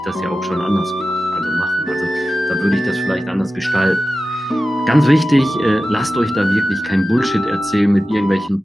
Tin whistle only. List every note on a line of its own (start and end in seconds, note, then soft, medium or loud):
0.00 0.10 B5 medium
0.09 0.16 D6 medium
0.15 0.54 C6 medium
0.52 0.58 E6 medium
0.57 1.02 D6 medium
1.01 1.44 E6 loud
1.43 1.85 F#6 medium
1.86 2.30 A6 loud
2.28 2.75 G6 loud
2.73 3.17 A6 loud
3.64 4.09 F#6 loud
4.07 4.53 D#6 medium
4.51 5.40 B5 medium
5.39 5.85 D6 medium
5.84 6.28 E6 medium
6.27 6.73 F#6 medium
6.71 6.80 G6 medium
6.78 6.88 F#6 medium
6.86 7.19 G6 medium
7.18 7.80 E6 medium
8.11 8.48 B5 medium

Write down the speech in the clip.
das ja auch schon anders machen, also machen. Also da würde ich das vielleicht anders gestalten. Ganz wichtig, äh, lasst euch da wirklich kein Bullshit erzählen mit irgendwelchen